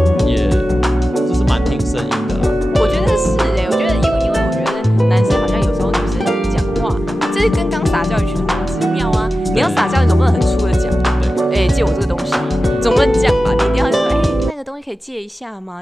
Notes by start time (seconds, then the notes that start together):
Already playing: E2 E3 G3 D4 E4 F#4 G4 C#5 D5 F#5
0.05 high conga, shaker
0.16 B1 B3 F#4, open hi-hat
0.20 D3 A3 D4 A4 C#5, kick, shaker
0.37 open hi-hat, shaker
0.52 F#4, kick, shaker
0.69 B1, high conga, low conga, shaker
0.84 clap, open hi-hat, shaker
1.02 open hi-hat
1.13 B3 D4 F#4 A4 C#5, high bongo, shaker
1.33 B1, open hi-hat, shaker
1.47 C#4, kick, open hi-hat, shaker
1.65 open hi-hat, high bongo, low conga
1.79 B1, kick, shaker
1.98 clap, open hi-hat, low conga, shaker
2.12 clap, open hi-hat, shaker
2.29 F#1, open hi-hat, high conga
2.41 B3 F#4 A4 C#5 D5, kick, shaker
2.61 high bongo, shaker
2.71 A1 E3 A3 C4 E4 G4, kick
2.76 A4 C5 D5, open hi-hat, shaker
2.93 open hi-hat, high conga, shaker
3.07 C5, kick, shaker
3.25 A1, high conga, low conga, shaker
3.38 E4, clap, open hi-hat, shaker
3.57 open hi-hat
3.69 A3 E4 G4 B4 C5 D5, high bongo, shaker
3.88 A1, open hi-hat, shaker
4.03 E5, kick, open hi-hat, high bongo, shaker
4.20 open hi-hat
4.34 A1 A4, high conga, shaker
4.52 open hi-hat, low conga, shaker
4.67 clap, open hi-hat, shaker
4.84 A2, open hi-hat
4.96 A3 E4 G4 B4, shaker
5.00 C5
5.17 high conga, shaker
5.26 G3 D4
5.30 G1 F3 A#3 D4 F4 A4 A#4 D5, kick, open hi-hat, shaker
5.48 open hi-hat, high conga, shaker
5.62 kick, shaker
5.79 G1, high conga, low conga, shaker
5.94 clap, open hi-hat, shaker
6.12 open hi-hat
6.20 G3 G5
6.25 D4 F4 G4 A4 A#4 F5, high bongo, shaker
6.43 G1, open hi-hat, shaker
6.58 kick, open hi-hat, shaker
6.76 open hi-hat, high bongo, low conga
6.90 G1, kick, shaker
7.07 clap, open hi-hat, low conga, shaker
7.21 D4, clap, open hi-hat, shaker
7.39 G1, open hi-hat, high conga
7.51 G3 D4 F4 A4 A#4, kick, shaker
7.71 open hi-hat, high bongo, shaker
7.82 E1 E3 G3 D4 E4 F#4 F#5, kick
7.86 G4 D5, open hi-hat, shaker
8.03 open hi-hat, high conga, shaker
8.17 kick, shaker
8.35 E1, high conga, low conga, shaker
8.50 clap, open hi-hat, shaker
8.68 open hi-hat
8.80 E3 G3 E4 F#4 F#5, high bongo, shaker
8.99 E1, open hi-hat, shaker
9.13 kick, open hi-hat, high bongo, shaker
9.31 open hi-hat
9.45 E1, high conga, shaker
9.62 open hi-hat, low conga, shaker
9.77 D4, clap, open hi-hat, shaker
9.95 E2, open hi-hat
10.07 E3 E4 F#4 G4 D5, shaker
10.27 high conga, shaker
10.37 B1 D3 B3 F#4 A4, kick
10.42 C#5 D5, open hi-hat, shaker
10.59 open hi-hat, shaker
10.73 F#4, kick, shaker
10.90 B1, high conga, low conga, shaker
11.05 clap, open hi-hat, shaker
11.23 open hi-hat
11.35 B3 F#4 A4 C#5 D5, high bongo, shaker
11.55 B1, open hi-hat, shaker
11.68 C#4, kick, open hi-hat, shaker
11.86 open hi-hat, high bongo, low conga
12.00 B1, kick, shaker
12.18 clap, open hi-hat, low conga, shaker
12.33 clap, open hi-hat, shaker
12.50 F#1, open hi-hat, high conga
12.63 B3 F#4 A4 C#5 D5, kick, shaker
12.82 high bongo, shaker
12.91 A3 E4 B4
12.96 A1 E3 C4 G4 A4 B4, kick, open hi-hat, shaker
13.00 C4
13.14 open hi-hat, high conga, shaker
13.28 B4, kick, shaker
13.45 A1, high conga, low conga, shaker
13.60 E4, clap, open hi-hat, shaker
13.78 open hi-hat
13.90 A3 E4 G4 B4 C5 D5, high bongo, shaker
14.10 A1, open hi-hat, shaker
14.23 kick, open hi-hat, high bongo, shaker
14.42 open hi-hat